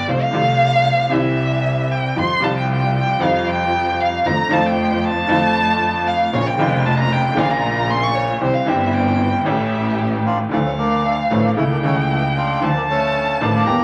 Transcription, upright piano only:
0.07 C2 C3 F3 A3 F4
0.31 C2 C3 F3 A3 F4
1.09 C2 C3 E3 G3
1.13 E4
2.16 F2 C3 F3 G3 F4
2.40 C2 C3 F3 G3
2.44 F4
3.19 F2 C3 F3 G3
3.23 F4
4.25 F2 D3 F3 A3 F4
4.49 F2 D3 F3 A3 F4
5.27 F2 D3 F3 A3
5.31 F4
6.33 A#1 A#2 C#3 F3 A#3 F4
6.57 F1 F2 C#3 F3 A#3 F4
7.35 A#1 A#2 C#3 F3 A#3
7.39 F4
8.40 C2 C3 E3 G3 C4 G4
8.65 G1 G2 E3 G3 C4 G4
9.43 A1 A2 E3 A3 C#4
9.47 G4
10.49 D2 D3 F3 A3
10.53 F4
11.30 A1 A2 D3 F3 A3 F4
11.57 C#2 C#3 E3 A3 E4
11.81 C#2 C#3 E3 A3
11.85 E4
12.60 D2 D3 F3 A3 F4
13.41 A1 A2 D3 F3 A3 F4
13.66 E2 E3 G3 A#3 G4

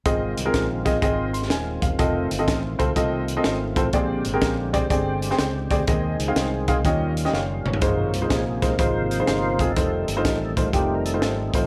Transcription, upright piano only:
0.06 G#2 C4 F4 G#4 D#5
0.45 C4 F4 G#4 A#4
0.85 C4 F4 G#4 D#5
1.02 C4 F4 G#4 D#5
1.33 C6
1.50 G#5
1.82 F5
1.99 C4 F4 A4 D#5
2.39 C4 F4 A4 D#5
2.79 C4 F4 A4 C5
2.96 C4 F4 A4 D#5
3.37 C4 F4 A4 D#5
3.76 C4 F4 A4 C5
3.94 A#2 C4 G4 G#4 D5
4.34 C4 G4 G#4 A#4
4.73 C4 G4 G#4 D5
4.91 C4 G4 G#4 D5
5.31 C4 G4 G#4 C5
5.71 C4 G4 G#4 D5
5.88 D#3 C4 D#4 G#4 D#5
6.28 C4 D#4 G#4 F5
6.68 C4 D#4 G#4 F5
6.85 D#3 C#4 F4 G4 D#5
7.25 C#4 F4 G4 D#5
7.34 F5
7.66 C#5
7.82 G#2 G#3 D#4 F4 C5
8.22 G#3 D#4 F4 C5
8.62 G#3 D#4 F4 C5
8.79 G#3 D#4 F4 C5
9.20 G#3 D#4 F4 C5
9.60 G#3 D#4 F4 G#4
9.76 A3 D#4 F4 C5
10.16 A3 D#4 F4 C5
10.56 A3 D#4 F4 C5
10.73 A3 D#4 F4 G4
11.14 A3 D#4 F4 C5
11.55 A3 D#4 F4 C5

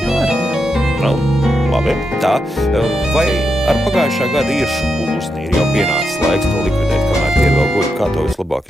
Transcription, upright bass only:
0.03 F#1
0.72 C#2
0.95 C#2
1.17 C#2
1.87 F1
2.56 C2
2.79 C2
3.02 C2
3.69 G#1
4.37 D#2
4.59 D#2
4.82 D#2
5.52 C#2
6.21 G#1
6.44 G#1
6.66 G#1
7.36 C#2
8.04 G#1
8.27 G#1

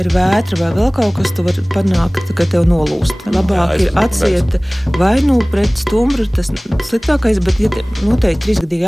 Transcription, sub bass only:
1.49 F#2
1.94 F#2
2.41 F#2
2.64 A1
3.33 D2
3.79 C2
5.18 D2
5.64 C2
5.87 G1
6.26 A1
6.34 G1
7.03 B1
7.49 B1

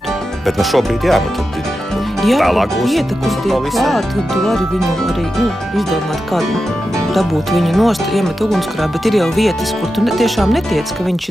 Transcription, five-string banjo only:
Already playing: G3 D4
0.07 G4
0.21 B3
0.34 G3
0.48 B3
0.59 D4
0.74 G3
0.86 G3
1.00 G4
1.12 B3
1.27 G4
1.39 G3
1.53 G4
1.64 B3
1.80 D4
1.91 G3
2.07 D4
2.17 G4
2.33 G3
2.44 G4
2.58 G3
2.71 D4
2.85 G3
2.97 G3
3.12 E4
3.24 G4
3.39 C4
3.50 G3
3.65 C4
3.77 E4
3.91 G3
4.03 G3
4.18 E4
4.29 G4
4.43 G3
4.56 G4
4.71 G3
4.83 E4
4.97 G3
5.08 G3
5.24 G4
5.36 B3
5.50 G4
5.62 G3
5.76 G4
5.87 B3
6.02 D4
6.14 A3
6.29 D4
6.41 D4
6.55 A3
6.66 D4
6.82 A3
6.94 D4
7.08 A3
7.20 G3
7.35 D4
7.47 G4
7.62 G3
7.74 G4
7.88 G3
8.00 D4
8.14 G3
8.26 G3
8.41 D4
8.54 G4
8.68 B4
8.78 G4
8.93 G4
9.06 B3
9.20 G4
9.32 D4
9.46 A3
9.58 D4
9.73 A3
9.85 D4
10.00 D4
10.11 A4
10.26 B4
10.38 A4
10.53 D4
10.65 D4
10.79 A3
10.91 D4

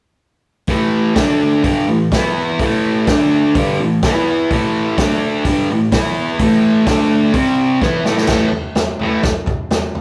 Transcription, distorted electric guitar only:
0.69 A2 E3 A3
1.15 D3 A3 D4
1.63 G2 D3 G3
1.89 A2 E3
2.13 E3 B3 E4
2.61 A2 E3 A3
3.07 D3 A3 D4
3.55 G2 D3 G3
3.81 A2 E3
4.04 E3 B3 E4
4.52 A2 E3 A3
4.99 D3 A3 D4
5.45 G2 D3 G3
5.70 A2 E3
5.92 E3 B3 E4
6.39 A2 E3 A3
6.87 D3 A3 D4
7.34 C3 G3 C4
7.82 E3 B3 E4
8.06 A2 E3 A3
8.28 A2 E3 A3
9.01 A2 E3 A3

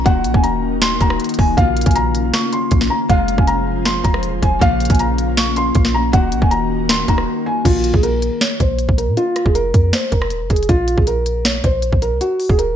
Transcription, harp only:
Already playing: C#3 F4
0.04 D#3 A#3 F#4
1.00 D#3 A#3 F#4
1.57 C#3 A#3 F4
3.08 C3 G#3 F4
4.59 C#3 A#3 F4
6.12 D#3 A#3 F#4
7.08 D#3 A#3 F#4

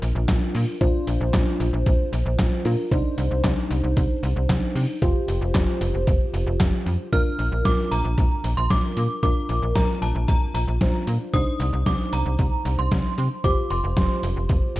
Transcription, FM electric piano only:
Already playing: D4 F4 A#4
0.81 D4 F4 C5
2.65 D4 F4 A#4
2.92 D4 D#4 C5
5.02 F4 G4 C5
7.13 D4 F4 A#4
9.23 D4 F4 A#4
10.81 D4 F4 C5
11.34 D4 D#4 C5
13.44 F4 G4 C5

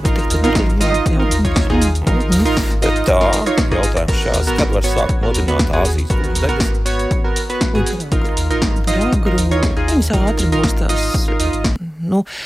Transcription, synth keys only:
0.05 D#4 F4 A#4
0.44 D#4 F4 A#4
0.81 D#4 F4 D#5
1.19 D#4 F4 A#4
1.45 D#4 F4 C#5
1.70 D#4 F4 G#4
2.07 D#4 F4 A#4
2.45 D#4 F4 A#4
2.82 D#4 F4 D#5
3.21 D#4 F4 A#4
3.46 D#4 F4 C#5
3.71 D#4 F4 G#4
4.08 B3 F#4 A#4
4.47 B3 F#4 A#4
4.84 B3 F#4 C#5
5.23 B3 F#4 A#4
5.48 B3 F#4 B4
5.73 B3 F#4 G#4
6.10 B3 F#4 A#4
6.49 B3 F#4 A#4
6.85 B3 F#4 C#5
7.24 B3 F#4 A#4
7.50 B3 F#4 B4
7.75 B3 F#4 G#4
8.12 D#4 F4 A#4
8.50 D#4 F4 A#4
8.87 D#4 F4 D#5
9.26 D#4 F4 A#4
9.51 D#4 F4 C#5
9.77 D#4 F4 G#4
10.13 D#4 F4 A#4
10.52 D#4 F4 A#4
10.89 D#4 F4 D#5
11.28 D#4 F4 A#4
11.40 D#4 F4 D#5

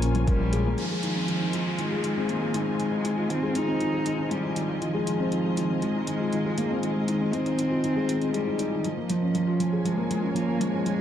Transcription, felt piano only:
Already playing: F3 A#3 C#4 F4 G#4
0.02 C#4
0.15 F3
0.28 A#4
0.40 F3
0.53 G#3
0.66 A#3
0.78 D#3
0.91 G#3
1.03 D#3
1.16 C4
1.28 D#3
1.41 D#4
1.54 D#3
1.66 F4
1.79 D#3
1.91 G#3
2.04 D#3
2.17 C4
2.29 D#3
2.42 G#3
2.54 D#3
2.67 C4
2.79 D#3
2.92 D#4
3.05 D#3
3.18 F4
3.30 D#3
3.43 G#3
3.56 D#3
3.68 C4
3.81 D#3
3.93 G#3
4.05 D#3
4.18 C4
4.31 D#3
4.43 D#4
4.56 D#3
4.68 F4
4.82 D#3
4.94 G#3
5.07 D#3
5.20 C4
5.32 D#3
5.45 G#3
5.57 D#3
5.70 C4
5.82 D#3
5.95 D#4
6.08 D#3
6.20 F4
6.33 D#3
6.45 G#3
6.58 D#3
6.71 C4
6.83 D#3
6.96 G#3
7.09 D#3
7.21 C4
7.33 D#3
7.46 D#4
7.58 D#3
7.71 F4
7.84 D#3
7.96 G#3
8.09 D#3
8.21 C4
8.34 G#3
8.46 D#4
8.59 D#4
8.72 D#3
8.84 F3
8.97 A#3
9.10 F3
9.22 C#4
9.35 F3
9.47 F4
9.60 F3
9.72 G#4
9.85 F3
9.97 A#3
10.10 F3
10.23 C#4
10.35 F3
10.48 A#3
10.60 F3
10.73 C#4
10.86 F3

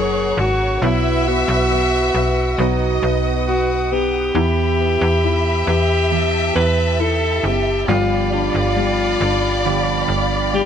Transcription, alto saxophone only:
Already playing: G#4
0.40 F#4
0.83 E4
1.28 F#4
3.47 F#4
3.92 G4
5.69 G4
6.56 B4
7.01 A4
7.46 G4
7.89 F4
8.32 F4
10.54 G4

